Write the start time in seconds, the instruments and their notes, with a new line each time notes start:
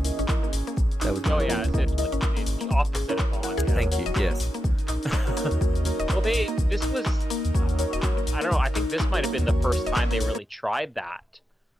Already playing: sub bass C#2, analog synth pad C#4 G#4
0.04 synth stab E4 A#4 D#5, open hi-hat, shaker
0.19 sub bass G#1, synth arpeggio sound C#4, closed hi-hat, shaker
0.28 synth stab E4 A#4 D#5, kick, clap, shaker
0.43 synth arpeggio sound A#3, shaker
0.53 sub bass G#1, open hi-hat, shaker
0.67 synth arpeggio sound A#3, closed hi-hat, shaker
0.77 sub bass A#1, kick, shaker
0.91 closed hi-hat, shaker
1.01 sub bass G#1, synth arpeggio sound D#4, clap, open hi-hat, shaker
1.16 closed hi-hat, shaker
1.25 synth arpeggio sound D#4, kick, clap, shaker
1.39 synth stab E4 A#4 C#5, closed hi-hat, shaker
1.50 synth arpeggio sound A#3, open hi-hat, shaker
1.64 sub bass C#2, closed hi-hat, shaker
1.73 sub bass C#2, synth arpeggio sound A#3, synth stab E4 A#4 D#5, kick, shaker
1.88 closed hi-hat, shaker
1.98 synth stab E4 A#4 D#5, open hi-hat, shaker
2.12 sub bass G#1, synth arpeggio sound C#4, closed hi-hat, shaker
2.22 synth stab E4 A#4 D#5, kick, clap, shaker
2.36 synth arpeggio sound A#3, open hi-hat, shaker
2.46 sub bass G#1, open hi-hat, shaker
2.61 synth arpeggio sound A#3, closed hi-hat, shaker
2.71 sub bass A#1, kick, shaker
2.85 closed hi-hat, shaker
2.94 sub bass G#1, synth arpeggio sound G#4, clap, open hi-hat, shaker
3.09 synth arpeggio sound C#4, synth stab E4 A#4 C#5, closed hi-hat, shaker
3.18 synth arpeggio sound C#5, kick, clap, shaker
3.33 closed hi-hat, shaker
3.43 synth arpeggio sound A#3, synth stab E4 A#4 F#5, open hi-hat, shaker
3.57 sub bass C#2, synth arpeggio sound G#4, closed hi-hat, shaker
3.67 sub bass D#2, synth arpeggio sound A#3, analog synth pad D#4, synth stab F#4 A#4 C#5, kick, shaker
3.82 analog synth pad A#4, closed hi-hat, shaker
3.91 synth stab F#4 A#4 C#5, open hi-hat, shaker
4.06 sub bass D#1, synth arpeggio sound D#5, closed hi-hat, shaker
4.15 synth stab F#4 A#4 C#5, kick, clap, shaker
4.30 synth arpeggio sound A#3, shaker
4.40 sub bass A#1, open hi-hat, shaker
4.54 synth arpeggio sound A#3, closed hi-hat, shaker
4.64 sub bass C#2, kick, shaker
4.76 analog synth pad D#5, closed hi-hat, shaker
4.88 sub bass A#1, synth arpeggio sound D#4, clap, open hi-hat, shaker
5.03 closed hi-hat, shaker
5.12 synth arpeggio sound D#4, kick, clap, shaker
5.26 synth stab F#4 A#4 C#5, closed hi-hat, shaker
5.37 synth arpeggio sound A#3, open hi-hat, shaker
5.51 sub bass D#2, closed hi-hat, shaker
5.61 sub bass D#2, synth arpeggio sound A#3, synth stab F#4 A#4 C#5, kick, shaker
5.75 closed hi-hat, shaker
5.85 synth stab F#4 A#4 C#5, open hi-hat, shaker
5.99 sub bass D#1, synth arpeggio sound D#5, closed hi-hat, shaker
6.09 synth stab F#4 A#4 C#5, kick, clap, shaker
6.24 synth arpeggio sound A#3, open hi-hat, shaker
6.34 sub bass A#1, open hi-hat, shaker
6.48 synth arpeggio sound A#3, closed hi-hat, shaker
6.58 sub bass C#2, kick, shaker
6.72 closed hi-hat, shaker
6.81 sub bass A#1, synth arpeggio sound D#4, clap, open hi-hat, shaker
6.96 closed hi-hat, shaker
7.06 synth arpeggio sound D#4, kick, clap, shaker
7.20 closed hi-hat, shaker
7.30 synth arpeggio sound A#3, open hi-hat, shaker
7.45 sub bass D#2, closed hi-hat, shaker
7.54 sub bass D#2, synth arpeggio sound A#3, synth stab F#4 A#4 C#5, kick, shaker
7.69 closed hi-hat, shaker
7.78 synth stab F#4 A#4 C#5, open hi-hat, shaker
7.93 sub bass D#1, synth arpeggio sound D#5, closed hi-hat, shaker
8.02 synth stab F#4 A#4 C#5, kick, clap, shaker
8.17 synth arpeggio sound A#3, shaker
8.27 sub bass A#1, open hi-hat, shaker
8.41 synth arpeggio sound A#3, analog synth pad C#5, closed hi-hat, shaker
8.51 sub bass C#2, kick, shaker
8.66 closed hi-hat, shaker
8.75 sub bass A#1, synth arpeggio sound D#4, clap, open hi-hat, shaker
8.90 closed hi-hat, shaker
8.99 synth arpeggio sound D#4, kick, clap, shaker
9.13 synth stab F#4 A#4 C#5, closed hi-hat, shaker
9.24 synth arpeggio sound A#3, open hi-hat, shaker
9.38 sub bass D#2, closed hi-hat, shaker
9.48 sub bass D#2, synth arpeggio sound A#3, synth stab F#4 A#4 C#5, kick, shaker
9.62 closed hi-hat, shaker
9.72 synth stab F#4 A#4 C#5, open hi-hat, shaker
9.86 sub bass D#1, synth arpeggio sound D#5, closed hi-hat, shaker
9.96 synth stab F#4 A#4 C#5, kick, clap, shaker
10.11 synth arpeggio sound A#3, open hi-hat, shaker
10.20 sub bass A#1, open hi-hat, shaker
10.35 synth arpeggio sound A#3, closed hi-hat, shaker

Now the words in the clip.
That was my oh yeah, weird it's in, point. like the, the opposite of Bond. Yeah. Thank you. Yes. Well, they this was uh, I don't know. I think this might have been the first time they really tried that.